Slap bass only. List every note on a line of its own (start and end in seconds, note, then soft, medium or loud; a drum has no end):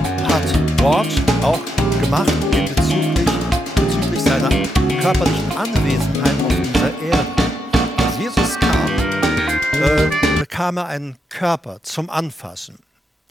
0.04 0.26 F#2 medium
0.28 0.51 F2 medium
0.54 0.76 D#2 medium
0.78 0.91 D#2 medium
0.92 1.15 D#3 medium
1.27 1.50 A#1 medium
1.78 2.13 A#1 loud
2.27 2.40 D#2 medium
2.52 2.65 G2 medium
2.66 muted slap bass stroke soft
2.77 2.89 D#2 medium
2.90 3.13 D#3 medium
3.26 3.49 A#1 medium
3.76 4.12 A#1 medium
4.26 4.38 D#2 medium
4.51 4.63 G2 medium
4.65 muted slap bass stroke soft
4.75 4.88 C#2 loud
4.89 5.12 C#3 medium
5.25 5.48 G#1 medium
5.76 6.11 G#1 medium
6.25 6.37 C#2 medium
6.50 6.62 F2 loud
6.63 muted slap bass stroke soft
6.75 6.85 A#1 medium
7.13 7.21 A#1 medium
7.38 7.46 A#1 medium
7.74 7.84 A#1 medium
7.99 8.09 A#1 medium
8.37 8.45 A#1 medium
8.62 8.70 A#1 medium
8.73 8.85 D#2 medium
8.87 9.20 G2 medium
9.23 9.36 D#2 medium
9.37 9.59 D#2 medium
9.62 muted slap bass stroke soft
9.73 9.95 D#3 medium
9.98 10.10 D#2 medium
10.12 muted slap bass stroke soft
10.23 10.35 D2 medium
10.36 10.41 D#2 medium